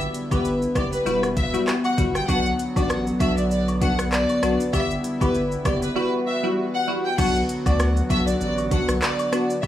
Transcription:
Already playing: analog synth pad D3 G3 B3 E4
0.01 shaker
0.14 closed hi-hat, cabasa, shaker
0.31 sub bass G1, synth stab B3 E4 G4, violin section B4, kick, high woodblock, shaker
0.45 shaker
0.62 shaker
0.75 sub bass F#1, synth stab B3 E4 G4, violin section D5, kick, cross-stick, closed hi-hat, cabasa, high woodblock, shaker
0.93 violin section B4, shaker
1.06 sub bass E1, analog synth pad E3 F#4, synth stab G3 E4 F#4, violin section B4, shaker
1.23 cross-stick, high woodblock, shaker
1.37 violin section E5, kick, closed hi-hat, cabasa, shaker
1.54 synth stab G3 E4 F#4, shaker
1.68 cross-stick, clap, shaker
1.84 violin section F#5, high woodblock, shaker
1.98 sub bass G1, synth stab G3 E4 F#4, kick, closed hi-hat, cabasa, shaker
2.15 violin section G5, cross-stick, shaker
2.28 sub bass B1, analog synth pad D3 F#3, synth stab B3 D4 F#4, violin section F#5, kick, high woodblock, shaker
2.46 shaker
2.59 closed hi-hat, cabasa, shaker
2.76 sub bass A1, synth stab B3 D4 F#4, violin section D5, kick, high woodblock, shaker
2.90 cross-stick, shaker
3.07 shaker
3.20 sub bass B1, synth stab B3 D4 F#4, violin section E5, kick, closed hi-hat, cabasa, high woodblock, shaker
3.38 violin section D5, shaker
3.51 violin section D5, shaker
3.68 high woodblock, shaker
3.81 synth stab B3 D4 F#4, violin section F#5, kick, closed hi-hat, cabasa, shaker
3.99 cross-stick, shaker
4.12 violin section D5, cross-stick, clap, shaker
4.29 high woodblock, shaker
4.43 sub bass B1, synth stab B3 D4 F#4, cross-stick, closed hi-hat, cabasa, shaker
4.60 shaker
4.73 sub bass G1, analog synth pad G3 E4, synth stab B3 E4 G4, violin section E5, kick, high woodblock, shaker
4.91 shaker
5.04 closed hi-hat, cabasa, shaker
5.21 sub bass G1, synth stab B3 E4 G4, violin section B4, kick, high woodblock, shaker
5.34 shaker
5.52 shaker
5.65 sub bass F#1, synth stab B3 E4 G4, violin section D5, kick, cross-stick, closed hi-hat, cabasa, high woodblock, shaker
5.82 violin section B4, shaker
5.96 analog synth pad E3 G3 F#4, synth stab G3 E4 F#4, violin section B4
6.27 violin section E5
6.43 synth stab G3 E4 F#4
6.74 violin section F#5
6.87 synth stab G3 E4 F#4
7.05 violin section G5
7.18 sub bass B1, analog synth pad D3 F#3 B3 F#4, synth stab B3 D4 F#4, violin section F#5, kick, crash, high woodblock, shaker
7.36 shaker
7.49 closed hi-hat, cabasa, shaker
7.66 sub bass D2, synth stab B3 D4 F#4, violin section D5, kick, high woodblock, shaker
7.79 cross-stick, shaker
7.97 shaker
8.10 sub bass B1, synth stab B3 D4 F#4, violin section E5, kick, closed hi-hat, cabasa, high woodblock, shaker
8.27 violin section D5, shaker
8.41 sub bass A1, violin section D5, shaker
8.58 high woodblock, shaker
8.71 synth stab B3 D4 F#4, violin section F#5, kick, closed hi-hat, cabasa, shaker
8.89 sub bass B1, cross-stick, shaker
9.02 violin section D5, cross-stick, clap, shaker
9.19 high woodblock, shaker
9.32 synth stab B3 D4 F#4, cross-stick, closed hi-hat, cabasa, shaker
9.50 shaker
9.63 sub bass G1, analog synth pad G3 E4, synth stab B3 E4 G4, violin section E5, kick, high woodblock, shaker

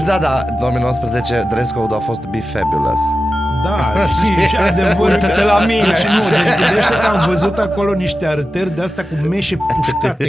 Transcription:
Already playing: synth drone D2, xiao G5, crotales D6
0.37 xiao G5
0.41 xiao F5
1.20 xiao A5
1.24 xiao G5
2.61 xiao A5
3.32 crotales F6
3.69 xiao A5
4.69 xiao F5
6.03 xiao G5
6.65 xiao D5
9.60 xiao A5

